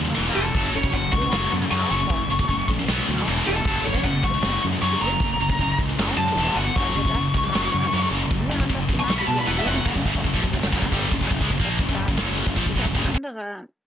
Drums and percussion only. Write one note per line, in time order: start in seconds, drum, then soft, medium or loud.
0.16 china medium
0.55 kick loud
0.55 china medium
0.83 kick medium
0.93 kick medium
0.93 china medium
1.13 kick medium
1.32 snare loud
1.32 china medium
1.72 china medium
2.10 kick loud
2.10 china medium
2.39 kick medium
2.49 kick medium
2.49 china medium
2.68 kick medium
2.87 snare loud
2.87 china medium
3.26 china medium
3.65 kick loud
3.65 china medium
3.65 crash medium
3.94 kick medium
4.04 kick medium
4.04 china medium
4.23 kick medium
4.42 snare loud
4.42 china medium
4.81 china medium
5.20 kick loud
5.20 china medium
5.49 kick loud
5.59 kick medium
5.59 china medium
5.78 kick medium
5.98 snare loud
5.98 china medium
6.37 china medium
6.76 kick loud
6.76 china medium
7.05 kick medium
7.14 kick medium
7.14 china medium
7.34 kick medium
7.54 snare loud
7.54 china medium
7.93 china medium
8.31 kick loud
8.31 china medium
8.60 kick loud
8.70 kick medium
8.70 china medium
8.89 kick medium
9.09 snare loud
9.09 china medium
9.48 china medium
9.86 kick loud
9.86 crash loud
9.86 china medium
9.95 kick loud
10.05 kick medium
10.15 kick medium
10.24 kick loud
10.24 china medium
10.34 kick loud
10.44 kick medium
10.53 kick loud
10.62 snare loud
10.62 china medium
10.72 kick loud
10.82 kick medium
10.92 kick medium
11.01 china medium
11.11 kick medium
11.21 kick medium
11.31 kick medium
11.40 kick loud
11.40 china medium
11.50 kick medium
11.60 kick medium
11.79 kick loud
11.79 china medium
11.89 kick medium
12.08 kick loud
12.17 snare loud
12.17 china medium
12.46 kick loud
12.55 kick loud
12.55 china medium
12.66 kick medium
12.76 kick medium
12.85 kick medium
12.95 kick loud
12.95 china medium
13.04 kick medium
13.14 kick medium